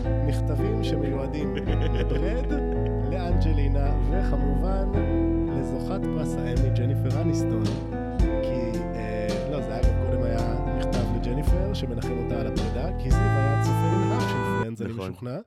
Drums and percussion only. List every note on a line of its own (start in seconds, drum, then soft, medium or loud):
6.56 kick medium
6.56 closed hi-hat soft
7.10 closed hi-hat soft
7.64 snare medium
7.64 closed hi-hat soft
8.19 kick medium
8.19 closed hi-hat soft
8.74 closed hi-hat soft
9.28 snare medium
9.28 closed hi-hat soft
9.83 kick medium
9.83 closed hi-hat soft
10.38 closed hi-hat soft
10.92 snare medium
10.92 closed hi-hat soft
11.47 kick medium
11.47 closed hi-hat soft
12.02 closed hi-hat soft
12.56 snare medium
12.56 closed hi-hat soft
13.11 kick medium
13.11 closed hi-hat medium
13.65 closed hi-hat medium
14.19 snare medium
14.19 closed hi-hat medium